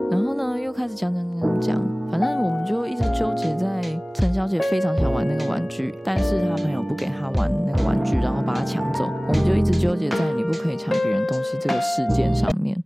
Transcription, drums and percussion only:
3.01 kick, closed hi-hat
3.42 closed hi-hat
3.83 closed hi-hat
4.19 kick, closed hi-hat
4.62 closed hi-hat
4.98 kick
5.40 closed hi-hat
6.16 kick, closed hi-hat
6.57 closed hi-hat
6.98 closed hi-hat
7.34 kick, closed hi-hat
7.75 kick, closed hi-hat
8.13 kick
8.55 closed hi-hat
9.34 closed hi-hat
9.73 closed hi-hat, shaker
10.12 snare, clap, closed hi-hat
10.53 closed hi-hat, shaker
10.94 closed hi-hat
11.32 shaker
11.70 snare, clap, closed hi-hat
12.10 shaker

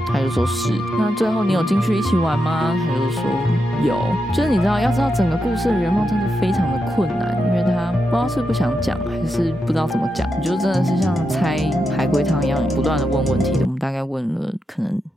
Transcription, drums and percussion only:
10.18 closed hi-hat
10.32 closed hi-hat, low woodblock
10.46 closed hi-hat
10.60 closed hi-hat, low woodblock
10.74 closed hi-hat
10.88 closed hi-hat, low woodblock
11.02 closed hi-hat
11.16 closed hi-hat, low woodblock
11.30 closed hi-hat
11.44 closed hi-hat, low woodblock
11.58 closed hi-hat
11.72 closed hi-hat, low woodblock
11.86 closed hi-hat
12.00 closed hi-hat, low woodblock
12.14 closed hi-hat
12.28 closed hi-hat, low woodblock
12.42 closed hi-hat
12.56 closed hi-hat, low woodblock
12.70 closed hi-hat
12.84 closed hi-hat, low woodblock
12.98 closed hi-hat
13.12 closed hi-hat, low woodblock
13.26 closed hi-hat
13.40 closed hi-hat, low woodblock
13.54 closed hi-hat

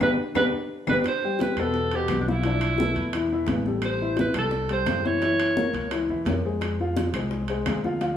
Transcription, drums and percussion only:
0.01 high conga, high timbale, claves
0.35 low bongo, high conga, high timbale, claves
0.87 low bongo, high conga, high timbale, claves
1.04 high bongo, high conga, high timbale, claves
1.24 high conga
1.39 high bongo, high conga, high timbale
1.57 high conga, high timbale, claves
1.74 high bongo, high conga
1.91 high conga, high timbale
2.08 high bongo, low bongo, high conga, high timbale, claves
2.28 high conga
2.43 high bongo, high conga, high timbale
2.60 high bongo, high conga, high timbale, claves
2.78 high bongo, high conga
2.95 high bongo, high timbale
3.13 high bongo, high conga, high timbale, claves
3.30 high bongo, high conga
3.47 high bongo, low bongo, high conga, high timbale, low timbale
3.66 high conga
3.82 high bongo, high conga, high timbale, claves
4.02 high conga
4.17 high bongo, high conga, high timbale
4.34 high conga, high timbale, claves
4.51 high bongo, high conga
4.69 high conga, high timbale
4.86 high bongo, low bongo, high conga, high timbale, low timbale, claves
5.06 high conga
5.22 high bongo, high conga, high timbale
5.40 high bongo, high conga, high timbale, claves
5.57 high bongo, high conga
5.74 high bongo, high timbale
5.91 high bongo, high conga, high timbale, claves
6.09 high bongo, high conga
6.26 high bongo, low bongo, high conga, high timbale, low timbale
6.61 high bongo, high conga, high timbale, claves
6.80 high conga
6.96 high bongo, high conga, high timbale
7.14 high conga, high timbale, claves
7.31 high bongo, high conga
7.48 high conga, high timbale
7.66 high bongo, low bongo, high conga, high timbale, low timbale, claves
7.84 high conga
8.01 high bongo, high conga, high timbale

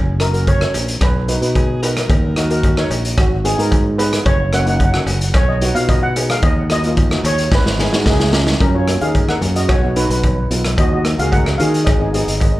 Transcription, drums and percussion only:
0.20 cross-stick, closed hi-hat
0.34 closed hi-hat
0.47 kick, closed hi-hat, cowbell
0.61 cross-stick
0.74 closed hi-hat, cowbell
0.88 closed hi-hat
1.01 kick, cross-stick, closed hi-hat, cowbell
1.28 closed hi-hat
1.42 closed hi-hat
1.55 kick, closed hi-hat, cowbell
1.83 closed hi-hat, cowbell
1.97 cross-stick, closed hi-hat
2.10 kick, closed hi-hat, cowbell
2.36 cross-stick, closed hi-hat
2.50 closed hi-hat
2.63 kick, closed hi-hat, cowbell
2.77 cross-stick
2.91 closed hi-hat, cowbell
3.05 closed hi-hat
3.18 kick, cross-stick, closed hi-hat, cowbell
3.45 closed hi-hat
3.59 closed hi-hat
3.72 kick, closed hi-hat, cowbell
3.99 closed hi-hat, cowbell
4.13 cross-stick, closed hi-hat
4.26 kick, closed hi-hat, cowbell
4.53 cross-stick, closed hi-hat
4.67 closed hi-hat
4.80 kick, closed hi-hat, cowbell
4.94 cross-stick
5.07 closed hi-hat, cowbell
5.21 closed hi-hat
5.34 kick, cross-stick, closed hi-hat, cowbell
5.61 closed hi-hat
5.76 closed hi-hat
5.89 kick, closed hi-hat, cowbell
6.16 closed hi-hat, cowbell
6.30 cross-stick, closed hi-hat
6.42 kick, closed hi-hat, cowbell
6.70 cross-stick, closed hi-hat
6.84 closed hi-hat
6.97 kick, closed hi-hat, cowbell
7.11 cross-stick
7.25 closed hi-hat, cowbell
7.38 closed hi-hat
7.52 kick, snare, cowbell
7.66 snare
7.79 snare
7.93 snare
8.06 kick, snare, cowbell
8.20 snare
8.33 snare, cowbell
8.47 snare
8.60 kick, closed hi-hat, cowbell
8.88 cross-stick, closed hi-hat
9.01 closed hi-hat
9.15 kick, closed hi-hat, cowbell
9.29 cross-stick
9.42 closed hi-hat
9.56 closed hi-hat
9.69 kick, cross-stick, closed hi-hat, cowbell
9.96 closed hi-hat
10.10 closed hi-hat
10.23 kick, closed hi-hat, cowbell
10.51 closed hi-hat
10.65 cross-stick, closed hi-hat
10.78 kick, closed hi-hat, cowbell
11.05 cross-stick, closed hi-hat
11.19 closed hi-hat
11.32 kick, closed hi-hat, cowbell
11.46 cross-stick
11.60 closed hi-hat
11.74 closed hi-hat
11.87 kick, cross-stick, closed hi-hat, cowbell
12.14 closed hi-hat
12.28 closed hi-hat
12.40 kick, closed hi-hat, cowbell

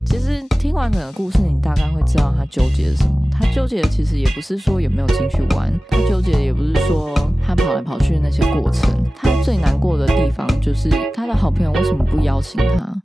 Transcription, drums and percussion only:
0.10 kick, open hi-hat
0.51 kick, cross-stick, hi-hat pedal
0.93 kick, open hi-hat
1.35 kick, hi-hat pedal
1.76 kick, closed hi-hat
2.18 kick, cross-stick
2.58 kick, open hi-hat
3.00 kick, hi-hat pedal
3.42 kick, closed hi-hat
3.83 kick, cross-stick
4.25 kick, cross-stick, closed hi-hat
4.67 kick
5.09 kick, closed hi-hat
5.51 kick, cross-stick
5.92 kick, open hi-hat
6.33 kick, hi-hat pedal
6.76 kick, open hi-hat
7.16 kick, cross-stick, hi-hat pedal
7.58 kick, closed hi-hat
8.00 kick
8.42 kick, closed hi-hat
8.83 kick, cross-stick
9.24 kick, open hi-hat
9.66 kick, cross-stick, hi-hat pedal
10.08 kick, closed hi-hat
10.49 kick, cross-stick
10.91 kick, closed hi-hat

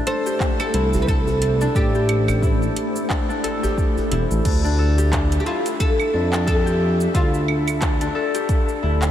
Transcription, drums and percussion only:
0.07 closed hi-hat
0.26 cabasa
0.40 kick, clap, cabasa
0.60 cabasa, claves
0.74 closed hi-hat
0.93 djembe bass, cabasa
1.08 kick, cabasa
1.27 djembe bass, cabasa
1.42 closed hi-hat
1.61 djembe slap, cabasa
1.75 kick, cabasa
1.95 djembe tone, cabasa
2.09 closed hi-hat, claves
2.28 djembe slap, djembe bass, cabasa, claves
2.42 kick, djembe tone, cabasa
2.62 djembe slap, cabasa
2.76 closed hi-hat, djembe slap
2.96 cabasa
3.10 kick, clap, cabasa
3.30 cabasa
3.44 closed hi-hat, djembe slap, djembe tone
3.64 djembe bass, cabasa
3.78 kick, cabasa
3.97 djembe bass, cabasa
4.12 closed hi-hat, djembe tone
4.31 cabasa
4.45 kick, closed hi-hat, crash, cabasa
4.65 cabasa
4.98 closed hi-hat, cabasa
5.13 kick, clap, closed hi-hat, cabasa
5.32 closed hi-hat, cabasa
5.66 closed hi-hat, cabasa
5.80 kick, closed hi-hat, cabasa
6.00 cabasa, claves
6.33 clap, cabasa
6.47 kick, closed hi-hat, cabasa
6.67 cabasa
7.01 cabasa
7.14 kick, closed hi-hat, cabasa
7.34 cabasa
7.48 claves
7.68 closed hi-hat, cabasa, claves
7.82 kick, clap, closed hi-hat, cabasa
8.01 closed hi-hat, cabasa
8.35 closed hi-hat, cabasa
8.49 kick, closed hi-hat, cabasa
8.69 cabasa
9.02 clap, cabasa

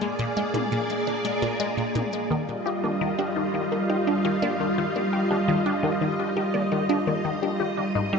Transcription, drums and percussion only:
0.01 closed hi-hat
0.19 closed hi-hat
0.37 closed hi-hat
0.54 closed hi-hat, high tom
0.72 closed hi-hat
0.90 closed hi-hat
1.07 closed hi-hat
1.25 closed hi-hat
1.43 closed hi-hat
1.60 closed hi-hat
1.78 closed hi-hat
1.95 closed hi-hat, high tom
2.13 closed hi-hat

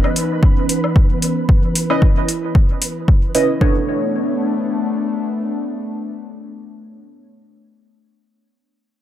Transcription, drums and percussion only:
0.04 low woodblock
0.16 open hi-hat
0.43 kick
0.69 open hi-hat
0.84 low woodblock
0.96 kick
1.22 open hi-hat
1.49 kick
1.75 open hi-hat
1.90 low woodblock
2.02 kick
2.29 open hi-hat
2.55 kick
2.82 open hi-hat
3.08 kick
3.35 open hi-hat
3.61 kick

